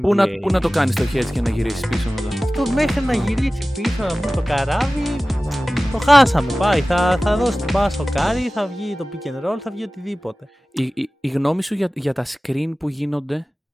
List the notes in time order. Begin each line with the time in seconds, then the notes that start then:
0.50 G1 F4, kick, closed hi-hat, shaker
0.63 G2, snare, shaker
0.74 open hi-hat
0.87 closed hi-hat, shaker
0.98 A1, kick, snare, closed hi-hat, shaker
1.11 G1, shaker
1.18 A#4, open hi-hat
1.33 A#1 G5, kick, closed hi-hat, shaker
1.46 kick, closed hi-hat, shaker
1.59 shaker
1.70 open hi-hat
1.83 A1, cross-stick, closed hi-hat, shaker
1.94 kick, snare, closed hi-hat, shaker
2.08 shaker
2.18 cross-stick, open hi-hat
2.31 G2, closed hi-hat, shaker
2.37 closed hi-hat
2.42 A4, kick, closed hi-hat, shaker
2.55 A4, snare, shaker
2.66 F1, open hi-hat
2.79 closed hi-hat, shaker
2.90 kick, snare, closed hi-hat, shaker
3.03 A1, shaker
3.08 C5
3.14 open hi-hat
3.27 A5, kick, cross-stick, closed hi-hat, shaker
3.38 C2, kick, closed hi-hat, shaker
3.51 shaker
3.62 open hi-hat
3.75 closed hi-hat, shaker
3.86 kick, snare, closed hi-hat, shaker
3.99 F1, shaker
4.10 A1, open hi-hat
4.23 G1 D5, cross-stick, closed hi-hat, shaker
4.29 closed hi-hat
4.34 A#1 D4, kick, closed hi-hat, shaker
4.47 A#1, snare, shaker
4.58 open hi-hat
4.71 closed hi-hat, shaker
4.82 C2, kick, snare, closed hi-hat, shaker
4.96 A#1, shaker
5.03 A#4, open hi-hat
5.19 D2, kick, closed hi-hat, shaker
5.30 kick, closed hi-hat, shaker
5.43 shaker
5.54 open hi-hat
5.67 C2, cross-stick, closed hi-hat, shaker
5.78 kick, snare, closed hi-hat, shaker
5.92 shaker
6.02 cross-stick, open hi-hat
6.15 A#1, closed hi-hat, shaker
6.21 closed hi-hat
6.26 A#4, kick, closed hi-hat, shaker
6.39 A#4, snare, shaker
6.50 C2 F4, open hi-hat
6.57 C5
6.63 F4, closed hi-hat, shaker
6.74 kick, snare, closed hi-hat, shaker
6.87 D2, shaker
6.98 open hi-hat
7.11 G5, kick, cross-stick, closed hi-hat, shaker
7.22 C2 F4, kick, closed hi-hat, shaker
7.35 F4, shaker
7.46 open hi-hat
7.59 closed hi-hat, shaker
7.70 D2, kick, snare, closed hi-hat, shaker
7.84 shaker
7.94 open hi-hat
8.07 cross-stick, closed hi-hat, shaker
8.13 closed hi-hat
8.18 G1 F4, snare, crash
8.26 A#4
8.34 G5